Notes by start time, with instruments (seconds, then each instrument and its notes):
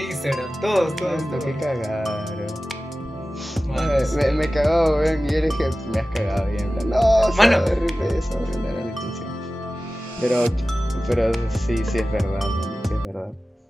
Already playing: analog synth pad C3 A3 E5, synth texture A5
0.11 analog synth pad F3, synth texture F4 E5, closed hi-hat
0.32 synth bell C6, closed hi-hat
0.54 closed hi-hat
0.76 closed hi-hat
0.97 finger snap, closed hi-hat
1.19 closed hi-hat
1.41 closed hi-hat
1.62 closed hi-hat
1.84 closed hi-hat
2.05 synth bell D6, closed hi-hat
2.27 closed hi-hat
2.49 closed hi-hat
2.56 closed hi-hat
2.63 closed hi-hat
2.70 finger snap, closed hi-hat
2.92 closed hi-hat
3.56 808-style bass A1, analog synth pad G3 A3 E4, synth texture G4 C5, kick, closed hi-hat
3.78 synth bell E6, closed hi-hat
3.99 closed hi-hat
4.21 808-style bass A1, kick, closed hi-hat
4.43 finger snap, closed hi-hat
4.64 808-style bass A1, kick, closed hi-hat
4.86 closed hi-hat
5.07 closed hi-hat
5.29 808-style bass A1, kick, closed hi-hat
5.50 synth bell D6, closed hi-hat
5.61 808-style bass E2
5.72 closed hi-hat
5.94 808-style bass A1, kick, closed hi-hat
6.15 808-style bass A2, finger snap, closed hi-hat
6.26 808-style bass A1
6.37 808-style bass A1, kick, closed hi-hat
6.59 closed hi-hat
6.80 closed hi-hat
7.02 808-style bass F1, analog synth pad C3 F3 E5, synth texture F4 E5 A5, kick, closed hi-hat
7.23 synth bell C6, closed hi-hat
7.45 808-style bass F2, closed hi-hat
7.67 808-style bass F1, kick, closed hi-hat
7.88 finger snap, closed hi-hat
7.99 808-style bass A2
8.10 808-style bass F1, kick, closed hi-hat
8.31 closed hi-hat
8.53 closed hi-hat
8.97 synth bell D6
9.61 reverse cymbal
10.47 808-style bass A1, analog synth pad C3 G3 A3 E5, synth texture G4 C5 A5, kick, closed hi-hat, impact
10.69 synth bell E6, closed hi-hat
10.90 closed hi-hat
11.12 808-style bass A1, kick, closed hi-hat
11.33 finger snap, closed hi-hat
11.55 808-style bass A1, kick, closed hi-hat
11.77 closed hi-hat
11.88 cross-stick
11.98 cross-stick, closed hi-hat
12.20 808-style bass A1, kick, closed hi-hat
12.41 synth bell D6, closed hi-hat
12.52 808-style bass E2
12.63 closed hi-hat
12.84 808-style bass A1, kick, closed hi-hat